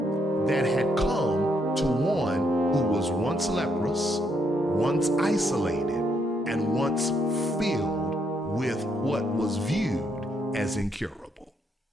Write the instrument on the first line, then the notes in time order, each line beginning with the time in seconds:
french horn
0.01 D#3 G3 D#4 C5
0.56 F4
1.08 G4 A#4
1.62 C4 G4
2.15 F2 C4 F4 G#4
2.69 D#4
3.21 G#3 F4 G#4
3.77 C4
4.29 D3 F3 D4 A#4
5.38 G3 F4 G#4
5.66 G#3
5.93 A#3
6.45 D#3 A#3 D#4 G4
6.97 F4
7.51 G3 D#4 G4
8.60 G#2 A#3 F4 G#4
9.17 D#4
9.71 C3 G#3 C4 G#4